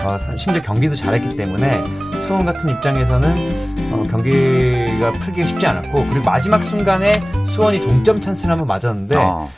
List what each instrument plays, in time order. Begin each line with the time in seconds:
0.08 steel-string acoustic guitar F5
0.20 upright bass D2
0.48 five-string banjo G3 B3 D4, mandolin B3 G4 D5 G5
0.75 upright bass G1, steel-string acoustic guitar G2
1.02 steel-string acoustic guitar G3 B3 D4 G4
1.30 upright bass D2, steel-string acoustic guitar D3
1.45 mandolin C5
1.57 steel-string acoustic guitar G3 B3 D4 G4, mandolin D5
1.73 mandolin D#5
1.85 upright bass G1, steel-string acoustic guitar G2, mandolin D5
2.00 mandolin D#5
2.12 steel-string acoustic guitar G3 B3 D4 G4, mandolin E5
2.28 mandolin F5
2.40 upright bass D2, steel-string acoustic guitar A2, mandolin G5
2.55 mandolin F5
2.67 steel-string acoustic guitar B2, mandolin E5
2.82 mandolin D#5
2.94 upright bass C2, steel-string acoustic guitar C3, mandolin E5
3.10 mandolin D5
3.22 steel-string acoustic guitar E3 G3 C4 E4, mandolin C5
3.37 mandolin C5
3.49 upright bass G1, steel-string acoustic guitar G2
3.76 steel-string acoustic guitar E3 G3 C4 E4
3.91 steel-string acoustic guitar C4 E4
4.04 upright bass F2, steel-string acoustic guitar F2
4.19 mandolin C#5
4.31 steel-string acoustic guitar F3 A3 C4 F4, mandolin D5
4.46 mandolin E5
4.59 upright bass C2, steel-string acoustic guitar C3, mandolin F5
4.74 mandolin G5
4.87 steel-string acoustic guitar F3 A3 C4 F4, mandolin A5
5.01 steel-string acoustic guitar C4 F4, mandolin B5
5.14 upright bass F2, steel-string acoustic guitar F2, mandolin A5
5.41 steel-string acoustic guitar F3 A3 C4 F4, mandolin G5
5.56 mandolin E5
5.69 upright bass C2, steel-string acoustic guitar C3, mandolin F5
5.84 mandolin G5
5.96 steel-string acoustic guitar F3 A3 C4 F4, mandolin A5
6.11 steel-string acoustic guitar C4 F4, mandolin B5
6.24 upright bass F2, steel-string acoustic guitar F2, mandolin A5
6.39 mandolin F5
6.51 steel-string acoustic guitar F3 A3 C4 F4, mandolin D5
6.66 steel-string acoustic guitar C4 F4, mandolin E5
6.78 upright bass C2, steel-string acoustic guitar E2, mandolin F5
6.94 mandolin E5
7.06 steel-string acoustic guitar F2, mandolin D5
7.21 mandolin C#5
7.33 upright bass G2, steel-string acoustic guitar G2, mandolin B4
7.48 mandolin D5
7.61 steel-string acoustic guitar G3 B3 D4 G4, mandolin E5
7.76 mandolin B4
7.89 upright bass D2, steel-string acoustic guitar A2
8.17 steel-string acoustic guitar G2
8.43 upright bass F2, steel-string acoustic guitar F2, mandolin A5